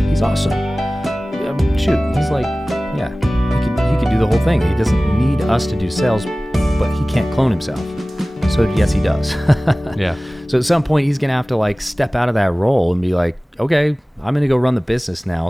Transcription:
Already playing: G1 G2 D3 G3 B3 D4 G4
0.23 C#5 E5
0.49 G3 B3 D4 G4 A4 B4 D5 F#5, closed hi-hat
0.53 G4
0.77 B4 E5 G5
1.04 G3 B3 D4 G4 B4 D5 E5, snare, closed hi-hat
1.32 G3 B3 D4 G4 B4 D5
1.59 D2 G2 D3 G3 B3 D4 G4, kick, closed hi-hat
1.88 C#5 E5
2.12 G3 B3 D4 G4 B4 D5, closed hi-hat
2.16 F#5
2.43 E5 G5
2.68 G3 B3 D4 G4 B4 C#5 E5, snare, closed hi-hat
2.98 B4 D5
3.22 B1 B2 F#3 B3 D4 F#4 B4 D5, kick, closed hi-hat
3.51 B4 D5
3.76 B1 F#3 B3 D4 F#4 B4 D5 E5, closed hi-hat
4.04 B3 D4 F#4 D5 F#5
4.31 C#2 F#3 B3 D4 F#4 B4 D5 E5, snare, closed hi-hat
4.61 F#4 A4
4.86 D2 D3 F#3 A3 D4 F#4 B4 D5, kick, closed hi-hat
5.02 A#4
5.13 A4
5.40 F#3 A3 D4 F#4 A4 D5, closed hi-hat
5.96 F#3 A3 D4 F#4 A4 D5, closed hi-hat
6.25 A3 D4 F#4 A4
6.54 D2 D3 F#3 A3 D4 F#4 A4 D5, kick, crash, ride
6.84 D5
7.14 F#3 A3 D4 F#4 D5, ride
7.76 F#3 A3 D4 F#4, snare, ride
7.98 snare
8.09 ride
8.19 snare
8.36 D3
8.42 D2 F#3 A4 D5, kick, snare
8.49 A3
8.53 D4
8.58 F#4
8.71 D3
8.77 D2 F#3 D5, kick, crash
8.83 A3
8.88 D4
8.92 F#4

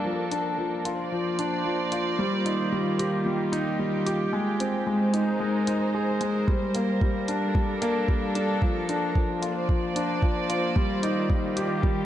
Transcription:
Already playing: D4 A4 A#4
0.04 F3 A#3
0.31 D4, closed hi-hat
0.58 F3
0.67 F4
0.85 F4, closed hi-hat
0.99 C5 D5
1.12 F3
1.39 D4, closed hi-hat
1.66 F3
1.92 F4, closed hi-hat
2.18 D#3 G3
2.46 D#4, closed hi-hat
2.72 G3
2.99 G4, closed hi-hat
3.16 G4
3.26 G3
3.52 D#4, closed hi-hat
3.79 G3
4.06 G4, closed hi-hat
4.32 G#3
4.60 C4, closed hi-hat
4.76 D#4
4.80 C5
4.87 G#3
5.14 D#4, closed hi-hat
5.30 A#4
5.40 G#3
5.67 D#4, closed hi-hat
5.94 G#4
6.21 G#3, closed hi-hat
6.47 G3, kick
6.75 A#3, closed hi-hat
7.01 G3, kick
7.14 D4
7.28 D4, closed hi-hat
7.44 A4
7.55 G3, kick
7.82 A#3, closed hi-hat
8.08 G3, kick
8.35 D4, closed hi-hat
8.62 F3 A#3, kick
8.89 D4, closed hi-hat
9.08 F4
9.15 F3, kick
9.28 C5
9.42 F4, closed hi-hat
9.57 D5
9.69 F3, kick
9.96 D4, closed hi-hat
10.22 F3, kick
10.49 F4, closed hi-hat
10.76 D#3 G3, kick
11.03 D#4, closed hi-hat
11.29 G3, kick
11.57 G4, closed hi-hat
11.72 G4
11.83 G3, kick

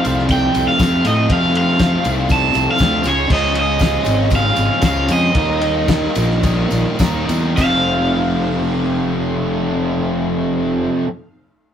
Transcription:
Already playing: F2 C3 A3 D#4 C5 F5
0.03 C2 F3 A3 C4, ride, tambourine
0.18 snare
0.28 F2 C3 F3 A3 C4 G5, kick, ride, tambourine
0.54 C2, ride, tambourine
0.68 F5
0.78 F2 C3 F3 A3, kick, snare, ride, tambourine
0.82 C4
1.03 A2 F3 A3 C4, ride, tambourine
1.07 D#5
1.27 F2 C3 F3 A3 C4, kick, ride
1.32 F5
1.53 F3 A3 C4, ride, tambourine
1.57 F5
1.77 C3 F3 A3 C4, kick, snare, ride, tambourine
2.03 C2 F3 A3 C4, ride, tambourine
2.27 F2 C3 F3 A3 C4, kick, ride, tambourine
2.32 A5
2.54 C2, ride, tambourine
2.71 F5
2.77 D2 C3 F3 A3 C4, kick, ride, tambourine
2.81 snare
3.02 C#2 F3 G#3 C#4, ride, tambourine
3.06 C#3 G#3 C#4 C#5
3.28 C#2 C#3 F3 G#3 C#4, kick, crash
3.33 D#5
3.54 F3 G#3 C#4, ride, tambourine
3.60 D#5
3.79 C#3 F3 G#3 C#4, kick, snare, ride, tambourine
4.03 G#1 F3 G#3 C#4, ride, tambourine
4.29 C#3 F3 G#3 C#4, kick, ride, tambourine
4.36 F5
4.56 G#1, ride, tambourine
4.81 C#2 C#3 F3 G#3 C#4, kick, snare, ride, tambourine
4.86 F5
5.06 F2 F3 G#3 C#4, ride, tambourine
5.12 D#5
5.32 D#2 D#3 G3 A#3 D#4 A#4, kick, ride, tambourine
5.37 D#4
5.60 G3 A#3 D#4, ride, tambourine
5.87 D#3 G3 A#3 D#4, kick, snare, ride, tambourine
6.13 A#1 G3 A#3 D#4, ride, tambourine
6.31 snare
6.41 D#3 G3 A#3 D#4, kick, ride, tambourine
6.71 A#1, ride, tambourine
6.97 D#2 D#3 G3 A#3 D#4, kick, snare, ride, tambourine
7.25 E2 G3 A#3 D#4
7.29 ride, tambourine
7.55 F1 F2 C3 F3 A3 F5, kick, crash, tambourine
7.59 A3 C4 D#4 C5 F5

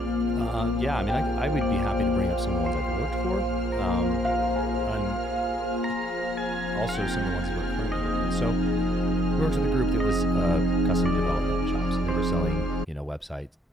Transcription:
Already playing: A#1 A#3 C4 F4 G#4 C5 D5 F5 F6
1.09 G5
1.61 D5
2.66 C5
3.72 A#4
4.25 F5
4.56 G#5
5.83 F1 F3 A#5
6.35 C4 G#5
6.47 D#4
6.65 G#4
6.89 G5
7.92 D#5
10.00 D#5
11.06 D5
12.08 C5

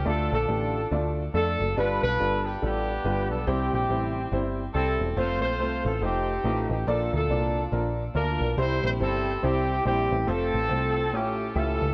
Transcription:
0.05 D2 D3 A3 D4 F4 A4 D5
0.32 A#1 D4 F4 A4
0.48 A1 A3 D4 F4 G4
0.91 D2 A3 D4 F4 D5
1.34 F2 A3 D4 F4 A4
1.60 F#1
1.77 G1 G2 G3 D4 F4 B4
2.03 B1 D4 F4 B4
2.19 G1 G3 D4 F4 A4
2.46 G4
2.62 A1 G3 B3 D4 F4 G4 A4
3.04 G1 G3 D4 F4 B4
3.31 B1 A4
3.47 C2 C3 G3 C4 E4 G4 C5
3.73 A#1 C4 E4 G4
3.89 A1 G3 C4 E4 C5
4.32 G1 G3 C4 E4 C5
4.74 C2 G3 C4 E4 G4 A4
4.99 E1
5.17 F1 A3 C4 F4 A4 C5
5.42 A#1 F4 A4 C5
5.59 C2 A3 C4 F4 C5
5.85 A1 A4
6.01 F1 A3 C4 D#4 F4 G4 C5
6.44 A1 A3 D#4 F4 D#5
6.70 A1 G4
6.87 A#1 A#2 A#3 D4 F4 A4 D5
7.13 D2 D4 F4 A4
7.30 C2 A#3 D4 F4 D5
7.72 A#1 A#3 D4 F4 A#4
8.15 D2 A#3 D4 F4 A#4 D5
8.41 B1
8.57 C2 C3 G3 C4 E4 G4 C5
8.83 A#1 C5
9.00 G1 G3 C4 E4 A4 C5
9.42 C2 G3 C4 E4 G4 C5
9.85 A#1 G3 C4 E4 G4 C5
10.11 A1
10.27 F1 A3 C4 F4 A4 C5
10.54 A1
10.70 C2 A3 C4 F4 C5
11.13 A1 A2 A3 C#4 E4 F4 G4 C#5
11.56 C#2 A3 C#4 E4 F4 G4 A4 E5
11.81 C#2

